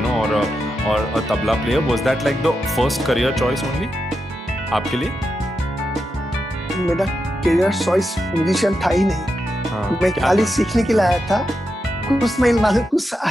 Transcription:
<<
  \new Staff \with { instrumentName = "Clean electric guitar" } { \time 5/4 \key fis \minor \tempo 4 = 163 b'8 cis''4 b'8 cis''8 b'8 a'4 b'8 b'8 | b'8 cis''4 b'8 cis''8 b'8 r4 b'8 b'8 | b'8 a'8 b'8 a'8 e''8 b'8 cis''4 gis'4 | b'8 a'8 b'8 a'8 d''8 b'8 cis''4 gis'4 |
b'8 a'8 b'8 a'8 e''8 b'8 cis''4 gis'4 | b'8 a'8 b'8 a'8 d''8 b'8 cis''4 r4 | b'8 a'8 b'8 a'8 e''8 b'8 cis''4 gis'4 | }
  \new Staff \with { instrumentName = "Clean electric guitar" } { \time 5/4 \key fis \minor << { fis'8 d'8 e'16 fis'8. a'4 e'16 fis'16 cis''8 e'16 fis'16 d'8 | gis'8 cis'8 gis'4 b'4 gis'8 a'16 b'16 gis'8 cis'8 | gis'8 e'8 gis'8 e'8 a'16 b'16 gis'8 e'8 gis'8 gis'8 e'8 | eis'8 d'8 eis'8 d'8 b'8 eis'8 d'8 eis'8 eis'8 d'8 |
gis'8 e'8 gis'8 e'8 b'8 gis'8 e'8 gis'8 gis'8 e'8 | e'16 fis'16 d'8 fis'8 d'8 a'8 fis'8 d'8 fis'8 fis'8 d'8 | gis'8 e'8 gis'8 e'8 b'8 gis'8 e'8 gis'8 gis'8 e'8 | } \\ { d4. a4 a,4. d4 | a,4. a4 e4. a,4 | fis4. a4 cis4. fis4 | cis4. gis4 cis4. cis4 |
fis4. a4 cis4. fis4 | b,4. b4 fis4. b,4 | fis4. a4 cis4. fis4 | } >> }
  \new Staff \with { instrumentName = "Overdriven electric guitar" } { \time 5/4 \key fis \minor <d a d' fis'>8 <a d' fis'>8 <d a d' fis'>8 <a d' fis'>4. <d a d' fis'>8 <a d' fis'>8 <d a d' fis'>8 <a d' fis'>8 | <a, e a cis' e'>8 <a cis' e'>8 <a, e a cis' e'>8 <a cis' e'>4. <e a cis' e'>8 <a cis' e'>8 <a, e a cis' e'>8 <a cis' e'>8 | r1 r4 | r1 r4 |
r1 r4 | r1 r4 | r1 r4 | }
  \new Staff \with { instrumentName = "Fingered electric bass" } { \clef bass \time 5/4 \key fis \minor d,8 d,4. b,,8 d,4 d,8 d,8 d,8 | a,,2 a,,8 cis,4 cis,8 a,,8 a,,8 | fis,,2 fis,,4. e,,8 fis,,16 r16 b,,16 r16 | cis,4. cis,8 cis,16 r16 gis,,4 b,,8 gis,,8 gis,,8 |
fis,2 fis,4. e,8 fis,16 r16 c,16 r16 | b,,4. b,,8 b,,16 r16 fis,4 a,,8 e,8 fis,8 | fis,,2 fis,,4. e,,8 fis,,16 r16 c,16 r16 | }
  \new DrumStaff \with { instrumentName = "Drums" } \drummode { \time 5/4 <hh bd>8 hh8 <hh sn>8 hh8 <hh bd>8 <hh bd sn>8 <hh sn>8 <hh bd>8 <hh bd>8 <hh bd>8 | <hh bd>8 hh8 <hh sn>8 <hh sn>8 <hh bd>8 <hh bd>8 <hh sn>8 <hh bd>8 \tuplet 3/2 { <bd tommh>8 toml8 sn8 } | <hh bd>8 hh8 <hh sn>8 hh8 <hh bd>8 hh8 <hh sn>8 <hh bd>8 <hh bd>8 <hh bd sn>8 | <hh bd>8 hh8 <hh sn>8 <hh bd>8 <hh bd>8 <hh bd>8 <hh sn>8 <hh bd>8 <hh bd>8 <hh bd>8 |
<hh bd>8 hh8 <hh sn>8 hh8 <hh bd>8 hh8 <hh sn>8 <hh bd sn>8 <hh bd>8 <hh bd>8 | <hh bd>8 <hh sn>8 <hh sn>8 <hh bd>8 <hh bd>8 <hh bd>8 <hh sn>8 <hh bd>8 \tuplet 3/2 { <hh bd>16 r16 r16 tommh16 r16 tomfh16 } | <cymc hh bd>8 hh8 <hh sn>8 hh8 <hh bd>8 hh8 <hh sn>8 <hh bd sn>8 <hh bd>8 <hh bd>8 | }
>>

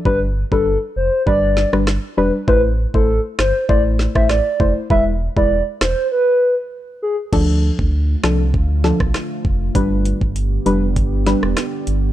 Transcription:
<<
  \new Staff \with { instrumentName = "Soft synth lead" } { \time 4/4 \key d \dorian \tempo 4 = 99 b'16 r8 a'8 r16 c''8 d''8. r8. b'16 r16 | b'16 r8 a'8 r16 c''8 d''16 r8 e''16 d''8. r16 | e''16 r8 d''8 r16 c''8 b'8. r8. gis'16 r16 | r1 |
r1 | }
  \new Staff \with { instrumentName = "Synth pluck" } { \time 4/4 \key d \dorian <g d' b'>16 r8 <g d' b'>16 r4 <g d' b'>8. <g d' b'>16 r8 <g d' b'>16 r16 | <a e' c''>16 r8 <a e' c''>16 r4 <a e' c''>8. <a e' c''>16 r8 <a e' c''>16 r16 | <gis e' b'>16 r8 <gis e' b'>16 r2. | <f d' a'>4 r8 <f d' a'>16 r8. <f d' a'>16 r4 r16 |
<g d' b'>4 r8 <g d' b'>16 r8. <g d' b'>16 r4 r16 | }
  \new Staff \with { instrumentName = "Ambient pad" } { \clef bass \time 4/4 \key d \dorian r1 | r1 | r1 | <d f a f'>1 |
<d g b g'>1 | }
  \new Staff \with { instrumentName = "Sub bass" } { \clef bass \time 4/4 \key d \dorian g,,8. g,,8 r16 f,,16 r16 g,,8. g,,8 r16 e,,16 r16 | a,,8. a,,8 r16 g,,16 r16 a,,8. a,,8 r16 f,,16 r16 | e,,8. e,,8 r16 e,,16 r2 r16 | d,8. d,8. c,8 d,8. b,,16 r8 f,,8 |
g,,8. g,,8. f,,8 g,,8. e,,16 r8 g,,8 | }
  \new DrumStaff \with { instrumentName = "Drums" } \drummode { \time 4/4 bd8. bd16 r4 bd8 sn16 ss16 <ss sn>4 | bd8. bd16 r8 <ss sn>8 bd8 sn16 <bd ss>16 <ss sn>8 bd8 | bd8. bd16 r8 <ss sn>8 r4 r4 | <cymc bd>8. bd16 r8 <ss sn>8 bd8 sn16 <bd ss>16 <ss sn>8 bd8 |
<hh bd>8 hh16 bd16 hh8 hh8 <hh bd>8 <hh sn>16 ss16 <hh ss sn>8 hh8 | }
>>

